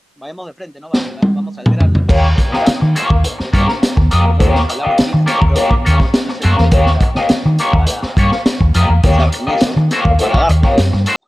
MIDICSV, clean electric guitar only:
0, 0, Header, 1, 3, 480
1, 0, Start_track
1, 0, Tempo, 579151
1, 1732, Time_signature, 4, 2, 24, 8
1, 9249, End_track
2, 0, Start_track
2, 0, Title_t, "Clean electric guitar"
2, 0, Program_c, 0, 27
2, 1730, Note_on_c, 0, 58, 69
2, 1735, Note_on_c, 0, 65, 75
2, 1740, Note_on_c, 0, 67, 73
2, 1744, Note_on_c, 0, 73, 79
2, 1874, Note_off_c, 0, 58, 0
2, 1877, Note_off_c, 0, 65, 0
2, 1879, Note_off_c, 0, 67, 0
2, 1881, Note_off_c, 0, 73, 0
2, 2090, Note_on_c, 0, 75, 53
2, 2092, Note_on_c, 0, 67, 54
2, 2098, Note_on_c, 0, 65, 52
2, 2102, Note_on_c, 0, 58, 48
2, 2203, Note_off_c, 0, 75, 0
2, 2204, Note_off_c, 0, 67, 0
2, 2206, Note_off_c, 0, 65, 0
2, 2209, Note_off_c, 0, 58, 0
2, 2449, Note_on_c, 0, 58, 70
2, 2453, Note_on_c, 0, 65, 85
2, 2455, Note_on_c, 0, 67, 71
2, 2462, Note_on_c, 0, 73, 86
2, 2565, Note_off_c, 0, 73, 0
2, 2568, Note_off_c, 0, 67, 0
2, 2574, Note_off_c, 0, 65, 0
2, 2616, Note_off_c, 0, 58, 0
2, 2925, Note_on_c, 0, 58, 84
2, 2931, Note_on_c, 0, 65, 82
2, 2936, Note_on_c, 0, 67, 84
2, 2939, Note_on_c, 0, 73, 86
2, 3042, Note_off_c, 0, 73, 0
2, 3048, Note_off_c, 0, 67, 0
2, 3050, Note_off_c, 0, 65, 0
2, 3071, Note_off_c, 0, 58, 0
2, 3407, Note_on_c, 0, 58, 80
2, 3411, Note_on_c, 0, 65, 81
2, 3418, Note_on_c, 0, 67, 82
2, 3421, Note_on_c, 0, 75, 85
2, 3523, Note_off_c, 0, 75, 0
2, 3525, Note_off_c, 0, 67, 0
2, 3526, Note_off_c, 0, 65, 0
2, 3551, Note_off_c, 0, 58, 0
2, 3642, Note_on_c, 0, 58, 79
2, 3649, Note_on_c, 0, 65, 81
2, 3650, Note_on_c, 0, 67, 94
2, 3654, Note_on_c, 0, 73, 88
2, 3813, Note_off_c, 0, 58, 0
2, 3816, Note_off_c, 0, 65, 0
2, 3816, Note_off_c, 0, 67, 0
2, 3818, Note_off_c, 0, 73, 0
2, 4005, Note_on_c, 0, 75, 55
2, 4012, Note_on_c, 0, 67, 63
2, 4016, Note_on_c, 0, 65, 53
2, 4018, Note_on_c, 0, 58, 46
2, 4119, Note_off_c, 0, 75, 0
2, 4122, Note_off_c, 0, 58, 0
2, 4123, Note_off_c, 0, 67, 0
2, 4125, Note_off_c, 0, 65, 0
2, 4361, Note_on_c, 0, 58, 82
2, 4368, Note_on_c, 0, 65, 82
2, 4374, Note_on_c, 0, 67, 85
2, 4376, Note_on_c, 0, 73, 83
2, 4476, Note_off_c, 0, 73, 0
2, 4481, Note_off_c, 0, 67, 0
2, 4484, Note_off_c, 0, 65, 0
2, 4508, Note_off_c, 0, 58, 0
2, 4605, Note_on_c, 0, 58, 82
2, 4612, Note_on_c, 0, 65, 85
2, 4616, Note_on_c, 0, 67, 91
2, 4620, Note_on_c, 0, 73, 88
2, 4723, Note_off_c, 0, 73, 0
2, 4726, Note_off_c, 0, 67, 0
2, 4730, Note_off_c, 0, 65, 0
2, 4750, Note_off_c, 0, 58, 0
2, 4847, Note_on_c, 0, 58, 56
2, 4854, Note_on_c, 0, 65, 61
2, 4858, Note_on_c, 0, 67, 65
2, 4861, Note_on_c, 0, 73, 74
2, 4960, Note_off_c, 0, 58, 0
2, 4963, Note_off_c, 0, 65, 0
2, 4965, Note_off_c, 0, 67, 0
2, 4967, Note_off_c, 0, 73, 0
2, 5333, Note_on_c, 0, 58, 90
2, 5333, Note_on_c, 0, 65, 80
2, 5341, Note_on_c, 0, 67, 82
2, 5346, Note_on_c, 0, 73, 86
2, 5440, Note_off_c, 0, 73, 0
2, 5447, Note_off_c, 0, 67, 0
2, 5450, Note_off_c, 0, 65, 0
2, 5497, Note_off_c, 0, 58, 0
2, 5571, Note_on_c, 0, 58, 75
2, 5575, Note_on_c, 0, 65, 85
2, 5582, Note_on_c, 0, 67, 83
2, 5585, Note_on_c, 0, 73, 99
2, 5713, Note_off_c, 0, 58, 0
2, 5715, Note_off_c, 0, 65, 0
2, 5718, Note_off_c, 0, 67, 0
2, 5720, Note_off_c, 0, 73, 0
2, 5939, Note_on_c, 0, 75, 62
2, 5944, Note_on_c, 0, 67, 57
2, 5950, Note_on_c, 0, 65, 53
2, 5951, Note_on_c, 0, 58, 48
2, 6046, Note_off_c, 0, 75, 0
2, 6048, Note_off_c, 0, 67, 0
2, 6052, Note_off_c, 0, 58, 0
2, 6052, Note_off_c, 0, 65, 0
2, 6296, Note_on_c, 0, 58, 74
2, 6300, Note_on_c, 0, 65, 81
2, 6307, Note_on_c, 0, 67, 82
2, 6312, Note_on_c, 0, 73, 83
2, 6411, Note_off_c, 0, 73, 0
2, 6412, Note_off_c, 0, 67, 0
2, 6416, Note_off_c, 0, 65, 0
2, 6436, Note_off_c, 0, 58, 0
2, 6776, Note_on_c, 0, 58, 74
2, 6781, Note_on_c, 0, 65, 68
2, 6786, Note_on_c, 0, 67, 80
2, 6789, Note_on_c, 0, 73, 88
2, 6887, Note_off_c, 0, 73, 0
2, 6889, Note_off_c, 0, 67, 0
2, 6893, Note_off_c, 0, 65, 0
2, 6916, Note_off_c, 0, 58, 0
2, 7250, Note_on_c, 0, 58, 83
2, 7252, Note_on_c, 0, 65, 89
2, 7257, Note_on_c, 0, 67, 90
2, 7261, Note_on_c, 0, 75, 79
2, 7369, Note_off_c, 0, 67, 0
2, 7370, Note_off_c, 0, 65, 0
2, 7373, Note_off_c, 0, 75, 0
2, 7393, Note_off_c, 0, 58, 0
2, 7495, Note_on_c, 0, 58, 89
2, 7501, Note_on_c, 0, 65, 84
2, 7502, Note_on_c, 0, 67, 81
2, 7509, Note_on_c, 0, 73, 100
2, 7635, Note_off_c, 0, 58, 0
2, 7639, Note_off_c, 0, 65, 0
2, 7639, Note_off_c, 0, 67, 0
2, 7643, Note_off_c, 0, 73, 0
2, 7848, Note_on_c, 0, 75, 62
2, 7851, Note_on_c, 0, 67, 60
2, 7859, Note_on_c, 0, 65, 56
2, 7861, Note_on_c, 0, 58, 45
2, 7961, Note_off_c, 0, 75, 0
2, 7963, Note_off_c, 0, 67, 0
2, 7966, Note_off_c, 0, 65, 0
2, 7967, Note_off_c, 0, 58, 0
2, 8219, Note_on_c, 0, 58, 82
2, 8223, Note_on_c, 0, 65, 78
2, 8229, Note_on_c, 0, 67, 88
2, 8231, Note_on_c, 0, 73, 74
2, 8329, Note_off_c, 0, 73, 0
2, 8333, Note_off_c, 0, 67, 0
2, 8335, Note_off_c, 0, 65, 0
2, 8381, Note_off_c, 0, 58, 0
2, 8455, Note_on_c, 0, 58, 76
2, 8462, Note_on_c, 0, 65, 83
2, 8463, Note_on_c, 0, 67, 75
2, 8471, Note_on_c, 0, 73, 90
2, 8620, Note_off_c, 0, 58, 0
2, 8623, Note_off_c, 0, 65, 0
2, 8623, Note_off_c, 0, 67, 0
2, 8627, Note_off_c, 0, 73, 0
2, 8819, Note_on_c, 0, 73, 56
2, 8823, Note_on_c, 0, 67, 48
2, 8826, Note_on_c, 0, 65, 48
2, 8833, Note_on_c, 0, 58, 50
2, 8927, Note_off_c, 0, 73, 0
2, 8929, Note_off_c, 0, 67, 0
2, 8930, Note_off_c, 0, 65, 0
2, 8934, Note_off_c, 0, 58, 0
2, 9175, Note_on_c, 0, 58, 86
2, 9182, Note_on_c, 0, 65, 78
2, 9184, Note_on_c, 0, 67, 84
2, 9189, Note_on_c, 0, 73, 96
2, 9249, Note_off_c, 0, 58, 0
2, 9249, Note_off_c, 0, 65, 0
2, 9249, Note_off_c, 0, 67, 0
2, 9249, Note_off_c, 0, 73, 0
2, 9249, End_track
3, 0, Start_track
3, 0, Title_t, "Muted clean electric guitar strokes"
3, 1972, Note_on_c, 9, 29, 38
3, 2055, Note_off_c, 9, 29, 0
3, 2332, Note_on_c, 9, 29, 41
3, 2415, Note_off_c, 9, 29, 0
3, 2575, Note_on_c, 9, 29, 39
3, 2658, Note_off_c, 9, 29, 0
3, 2806, Note_on_c, 9, 29, 38
3, 2889, Note_off_c, 9, 29, 0
3, 3051, Note_on_c, 9, 29, 40
3, 3134, Note_off_c, 9, 29, 0
3, 3168, Note_on_c, 9, 29, 30
3, 3251, Note_off_c, 9, 29, 0
3, 3288, Note_on_c, 9, 29, 39
3, 3371, Note_off_c, 9, 29, 0
3, 3527, Note_on_c, 9, 29, 39
3, 3609, Note_off_c, 9, 29, 0
3, 3885, Note_on_c, 9, 29, 40
3, 3968, Note_off_c, 9, 29, 0
3, 4132, Note_on_c, 9, 29, 37
3, 4215, Note_off_c, 9, 29, 0
3, 4250, Note_on_c, 9, 29, 45
3, 4333, Note_off_c, 9, 29, 0
3, 4486, Note_on_c, 9, 29, 49
3, 4568, Note_off_c, 9, 29, 0
3, 4733, Note_on_c, 9, 29, 38
3, 4816, Note_off_c, 9, 29, 0
3, 4976, Note_on_c, 9, 29, 48
3, 5058, Note_off_c, 9, 29, 0
3, 5216, Note_on_c, 9, 29, 49
3, 5299, Note_off_c, 9, 29, 0
3, 5450, Note_on_c, 9, 29, 50
3, 5533, Note_off_c, 9, 29, 0
3, 5820, Note_on_c, 9, 29, 41
3, 5902, Note_off_c, 9, 29, 0
3, 6182, Note_on_c, 9, 29, 41
3, 6265, Note_off_c, 9, 29, 0
3, 6421, Note_on_c, 9, 29, 41
3, 6504, Note_off_c, 9, 29, 0
3, 6654, Note_on_c, 9, 29, 39
3, 6737, Note_off_c, 9, 29, 0
3, 6897, Note_on_c, 9, 29, 39
3, 6980, Note_off_c, 9, 29, 0
3, 7007, Note_on_c, 9, 29, 35
3, 7090, Note_off_c, 9, 29, 0
3, 7135, Note_on_c, 9, 29, 46
3, 7218, Note_off_c, 9, 29, 0
3, 7376, Note_on_c, 9, 29, 41
3, 7459, Note_off_c, 9, 29, 0
3, 7736, Note_on_c, 9, 29, 40
3, 7819, Note_off_c, 9, 29, 0
3, 7981, Note_on_c, 9, 29, 44
3, 8063, Note_off_c, 9, 29, 0
3, 8100, Note_on_c, 9, 29, 38
3, 8183, Note_off_c, 9, 29, 0
3, 8339, Note_on_c, 9, 29, 47
3, 8421, Note_off_c, 9, 29, 0
3, 8701, Note_on_c, 9, 29, 38
3, 8784, Note_off_c, 9, 29, 0
3, 9061, Note_on_c, 9, 29, 45
3, 9144, Note_off_c, 9, 29, 0
3, 9249, End_track
0, 0, End_of_file